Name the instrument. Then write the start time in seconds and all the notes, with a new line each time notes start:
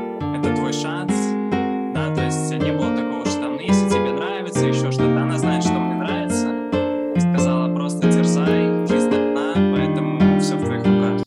nylon-string guitar
Already playing: G3 A#3 F4 A4
0.20 D3
0.43 A#3 F4 A4
1.08 G#3 C4 F#4 A#4
1.52 C4 F#4 A#4
1.95 D#3
2.16 C4 F#4 A#4
2.60 D4 A4 C5
2.82 A#3
3.25 D4 A4 C5
3.68 G3 F4 G#4 B4
3.90 F4 G#4 B4
4.55 C3 A#3 D#4 G4
4.98 A#3 D#4 G4
5.42 F3 A3 D#4 F#4
5.65 A3 D#4 F#4
6.08 D4 A4 C5
6.30 A#3
6.72 D4 A4 C5
7.15 F3
7.37 D4 A4 C5
8.02 F3 A#3 D#4 G#4
8.46 A#3 D#4 G#4
8.89 A#3 D4 G#4 C5
9.11 D4 G#4 C5
9.55 G3 D4 F4
9.76 D#3
10.20 G3 D4 F4
10.62 A#2
10.84 G3 D4 F4